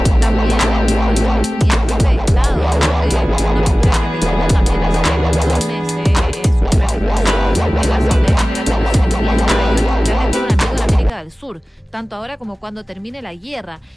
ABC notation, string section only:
X:1
M:4/4
L:1/8
Q:"Swing 16ths" 1/4=108
K:Am
V:1 name="String section"
[A,CG]8 | [E,B,D^G]8- | [E,B,D^G]8 | [A,CG]8- |
[A,CG]8 |]